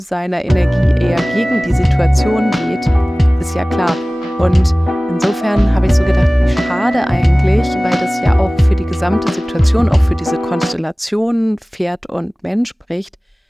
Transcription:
0.48 1.09 B1 loud
0.48 0.83 B2 medium
0.48 0.84 B3 medium
0.48 0.84 D4 medium
0.48 0.85 F#4 medium
0.48 1.13 D5 medium
0.48 kick loud
0.48 closed hi-hat medium
0.83 kick medium
1.01 1.80 B2 medium
1.01 1.80 B3 medium
1.01 1.81 C#4 medium
1.01 1.81 D4 medium
1.01 1.81 F#4 medium
1.17 1.66 E5 loud
1.17 snare loud
1.17 clap medium
1.17 closed hi-hat medium
1.70 1.83 B1 medium
1.70 2.17 F#5 medium
1.84 2.14 C#2 medium
1.84 kick loud
1.84 closed hi-hat loud
2.17 2.85 B2 medium
2.17 2.84 B3 medium
2.17 2.86 C#4 medium
2.17 2.86 D4 medium
2.17 2.87 F#4 medium
2.17 3.15 F#5 medium
2.53 snare loud
2.53 clap medium
2.53 closed hi-hat medium
2.85 3.75 E2 medium
2.85 3.53 B3 medium
2.85 3.54 E4 medium
2.85 2.94 F#4 medium
2.85 kick medium
2.95 3.58 G4 medium
3.20 kick loud
3.20 closed hi-hat medium
3.70 4.50 B3 medium
3.70 4.50 E4 medium
3.70 4.51 G4 loud
3.87 snare loud
3.87 clap medium
3.87 closed hi-hat medium
4.39 4.53 E2 medium
4.53 4.83 E2 medium
4.53 kick medium
4.53 closed hi-hat loud
4.86 5.56 B3 medium
4.86 5.57 E4 medium
4.86 5.57 G4 loud
4.86 5.19 G5 medium
5.22 5.39 F#5 medium
5.22 snare loud
5.22 clap loud
5.22 closed hi-hat medium
5.41 5.53 E5 medium
5.54 5.85 A#1 medium
5.54 5.86 E5 medium
5.54 snare soft
5.88 6.48 B1 loud
5.88 6.23 B2 medium
5.88 6.23 B3 medium
5.88 6.24 D4 medium
5.88 6.24 F#4 medium
5.88 6.52 D5 loud
5.88 kick loud
5.88 closed hi-hat medium
6.22 kick medium
6.40 7.19 B2 medium
6.40 7.20 B3 medium
6.40 7.20 C#4 medium
6.40 7.20 D4 medium
6.40 7.21 F#4 medium
6.56 7.05 E5 medium
6.56 snare loud
6.56 clap medium
6.56 closed hi-hat medium
7.09 7.22 B1 medium
7.09 7.55 F#5 medium
7.23 7.53 C#2 loud
7.23 kick medium
7.23 closed hi-hat loud
7.57 8.25 B2 medium
7.57 8.23 B3 medium
7.57 8.25 C#4 medium
7.57 8.26 D4 medium
7.57 8.26 F#4 medium
7.57 8.55 F#5 medium
7.92 snare loud
7.92 clap loud
7.92 closed hi-hat medium
8.25 9.14 E2 medium
8.25 8.92 B3 medium
8.25 8.93 E4 medium
8.25 8.33 F#4 medium
8.25 kick medium
8.34 8.97 G4 medium
8.59 kick loud
8.59 closed hi-hat medium
8.93 closed hi-hat medium
9.10 9.89 B3 medium
9.10 9.90 E4 medium
9.10 9.91 G4 medium
9.27 snare loud
9.27 clap medium
9.27 closed hi-hat medium
9.59 kick loud
9.79 9.92 E2 medium
9.93 10.23 E2 medium
9.93 kick loud
9.93 closed hi-hat loud
10.26 10.73 B3 medium
10.26 10.73 E4 medium
10.26 10.73 G4 loud
10.26 10.59 G5 medium
10.62 10.73 F#5 medium
10.62 snare loud
10.62 clap medium
10.62 closed hi-hat medium

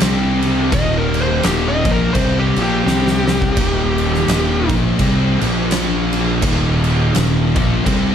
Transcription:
0.00 0.69 C2 medium
0.00 0.72 C3 medium
0.00 0.72 G3 medium
0.00 0.72 C4 loud
0.00 snare loud
0.00 crash medium
0.42 crash medium
0.72 1.40 D#1 medium
0.72 1.43 D#2 medium
0.72 1.43 A#2 loud
0.72 1.43 D#3 loud
0.72 0.96 D#5 loud
0.72 kick loud
0.72 crash medium
0.98 1.20 A#4 medium
1.14 crash medium
1.22 1.44 C5 medium
1.43 1.83 D#1 medium
1.43 1.84 D#2 loud
1.43 1.84 A#2 loud
1.43 1.85 D#3 loud
1.43 1.67 G4 loud
1.43 snare loud
1.43 crash medium
1.68 1.91 D#5 loud
1.85 2.13 A#1 medium
1.85 2.15 A#2 loud
1.85 2.15 F3 medium
1.85 2.15 A#3 loud
1.85 kick loud
1.85 crash medium
1.91 2.13 A#4 loud
2.14 2.54 C2 medium
2.14 2.56 C3 medium
2.14 2.56 G3 medium
2.14 2.56 C4 medium
2.14 2.38 C5 medium
2.14 kick loud
2.14 crash medium
2.39 2.61 G4 medium
2.56 2.85 A#1 loud
2.56 2.87 A#2 medium
2.56 2.86 F3 loud
2.56 2.86 A#3 loud
2.56 crash medium
2.62 4.73 G4 loud
2.86 3.54 C2 medium
2.86 3.57 C3 medium
2.86 3.57 G3 loud
2.86 3.57 C4 loud
2.86 snare medium
3.07 snare medium
3.28 snare medium
3.42 kick medium
3.57 4.25 D#1 medium
3.57 4.27 D#2 medium
3.57 4.27 A#2 loud
3.57 4.27 D#3 loud
3.57 kick loud
3.57 crash loud
3.98 crash medium
4.14 snare soft
4.28 4.67 D#1 loud
4.28 4.69 D#2 loud
4.28 4.69 A#2 loud
4.28 4.69 D#3 loud
4.28 snare loud
4.28 crash medium
4.69 4.98 A#1 medium
4.69 5.00 A#2 loud
4.69 4.99 F3 loud
4.69 4.99 A#3 loud
4.69 kick loud
4.69 crash medium
4.99 5.39 C2 medium
4.99 5.42 C3 medium
4.99 5.43 G3 loud
4.99 5.41 C4 loud
4.99 kick loud
4.99 crash medium
5.41 6.39 A#1 medium
5.41 6.43 A#2 medium
5.41 6.43 F3 loud
5.41 6.43 A#3 loud
5.41 crash medium
5.71 snare loud
5.71 crash medium
6.13 crash medium
6.42 7.11 D#1 medium
6.42 7.13 D#2 loud
6.42 7.14 A#2 loud
6.42 7.14 D#3 loud
6.42 kick loud
6.42 crash medium
6.84 crash medium
7.14 7.54 D#1 medium
7.14 7.55 D#2 loud
7.14 7.55 A#2 loud
7.14 7.56 D#3 loud
7.14 snare loud
7.14 crash medium
7.56 7.84 A#1 loud
7.56 7.86 A#2 loud
7.56 7.86 F3 loud
7.56 7.86 A#3 loud
7.56 kick loud
7.56 crash medium
7.86 8.14 C2 loud
7.86 8.14 C3 medium
7.86 8.14 G3 medium
7.86 8.14 C4 loud
7.86 kick loud
7.86 crash medium

